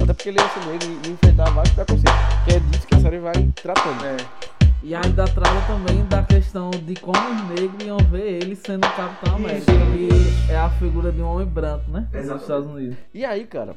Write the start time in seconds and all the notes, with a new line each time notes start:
Already playing: A#1
0.19 closed hi-hat, cabasa
0.39 clap, closed hi-hat, cabasa
0.62 closed hi-hat
0.81 closed hi-hat, cabasa
1.04 closed hi-hat, cabasa
1.23 G1, kick, closed hi-hat, cabasa
1.46 clap, closed hi-hat
1.65 F1, kick, closed hi-hat, cabasa
1.88 G1, closed hi-hat, cabasa
2.07 clap, closed hi-hat, cabasa
2.31 closed hi-hat
2.50 C2, kick, closed hi-hat, cabasa
2.73 closed hi-hat, cabasa
2.92 C2, kick, closed hi-hat
3.34 C2, closed hi-hat
3.57 closed hi-hat
3.77 clap, closed hi-hat
4.00 closed hi-hat
4.19 closed hi-hat
4.42 closed hi-hat
4.61 kick, closed hi-hat
5.03 F1, closed hi-hat
5.26 closed hi-hat
5.46 clap, closed hi-hat
5.88 A1, closed hi-hat
6.11 F1, closed hi-hat
6.30 kick, closed hi-hat
6.73 closed hi-hat
6.96 closed hi-hat
7.15 clap, closed hi-hat
7.38 closed hi-hat
7.57 closed hi-hat
7.80 closed hi-hat
7.99 kick, closed hi-hat
8.41 closed hi-hat
8.65 closed hi-hat
8.83 clap, closed hi-hat
9.26 kick, closed hi-hat
9.49 closed hi-hat
9.68 A#1, kick, snare
10.10 A#1, kick, crash